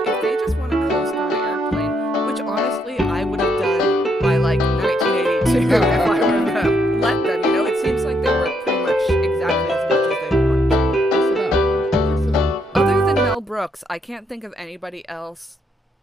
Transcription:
0.06 five-string banjo B3 D4 F#4 A4, accordion F#4, hollow-body jazz guitar A4
0.13 accordion G4, hollow-body jazz guitar B4
0.22 accordion F#4, hollow-body jazz guitar A4
0.47 upright bass D2
0.71 accordion C#4, hollow-body jazz guitar E4
0.89 five-string banjo A3 D4 F#4 A4, accordion D4, hollow-body jazz guitar F#4
1.13 accordion D4, hollow-body jazz guitar F#4
1.30 five-string banjo A3 D4 F#4 A4, accordion D4, hollow-body jazz guitar F#4
1.71 upright bass A1, accordion A3, hollow-body jazz guitar D4
2.14 five-string banjo A3 D4 F#4 A4
2.57 five-string banjo A3 D4 F#4 A4
2.99 upright bass G1, hollow-body jazz guitar D4 F#4
3.38 five-string banjo B3 D4 F#4 G4, hollow-body jazz guitar F#4
3.43 hollow-body jazz guitar A4
3.63 hollow-body jazz guitar G4 B4
3.79 five-string banjo B3 D4 F#4 G4, hollow-body jazz guitar D4
3.84 hollow-body jazz guitar G4
4.05 hollow-body jazz guitar F#4 A4
4.20 upright bass C2, hollow-body jazz guitar G4 B4
4.60 five-string banjo B3 C4 E4 G4
4.83 hollow-body jazz guitar A4 C5
5.00 five-string banjo B3 C4 E4 G4
5.05 hollow-body jazz guitar G4 B4
5.25 hollow-body jazz guitar A4 C5
5.41 upright bass B1
5.45 hollow-body jazz guitar B3 E4
5.81 five-string banjo B3 D4 E4 G#4, hollow-body jazz guitar D4 F#4
6.05 hollow-body jazz guitar E4 G#4
6.22 five-string banjo B3 D4 E4 G#4, hollow-body jazz guitar B3 E4
6.46 hollow-body jazz guitar D4 F#4
6.62 upright bass A1, hollow-body jazz guitar E4 G4
7.02 five-string banjo C4 E4 G4 A4
7.24 hollow-body jazz guitar F#4 A4
7.43 five-string banjo C4 E4 G4 A4, hollow-body jazz guitar E4 G4
7.66 hollow-body jazz guitar F#4 A4
7.84 upright bass D2, hollow-body jazz guitar F#4 A4
8.26 five-string banjo C4 D4 F#4 A4, hollow-body jazz guitar A4 C5
8.46 hollow-body jazz guitar B4 D5
8.67 five-string banjo C4 D4 F#4 A4, hollow-body jazz guitar F#4 B4
8.87 hollow-body jazz guitar A4 C5
9.09 upright bass E2, hollow-body jazz guitar G4 B4
9.49 five-string banjo D4 E4 G4 B4, hollow-body jazz guitar B4 D5
9.70 hollow-body jazz guitar C5 E5
9.90 five-string banjo D4 E4 G4 B4, hollow-body jazz guitar G4 C5
10.10 hollow-body jazz guitar B4 D5
10.31 upright bass C2, hollow-body jazz guitar E4 G4
10.71 five-string banjo C4 E4 G4 B4, hollow-body jazz guitar E4 A4
10.93 hollow-body jazz guitar G4 B4
11.11 five-string banjo C4 E4 G4 B4, hollow-body jazz guitar E4 G4
11.35 hollow-body jazz guitar F#4 A4
11.51 upright bass D2, five-string banjo B3 D4 G4 B4, hollow-body jazz guitar G4 B4
11.92 upright bass D2, five-string banjo A3 D4 F#4 A4
12.34 five-string banjo A3 D4 F#4 A4
12.75 upright bass G1, accordion G4, hollow-body jazz guitar G4 B4
13.16 five-string banjo B3 D4 F#4 G4, accordion B4, hollow-body jazz guitar B4 D5

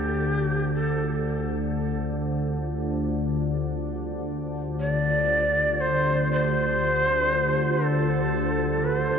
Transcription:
Already playing: synth drone D2 D3, ambient pad D3 F4 G4 C5, shakuhachi G4
0.75 shakuhachi A4
4.80 shakuhachi D5
5.81 shakuhachi C5
6.33 shakuhachi C5
7.84 shakuhachi A4
8.85 shakuhachi B4
8.99 shakuhachi C5

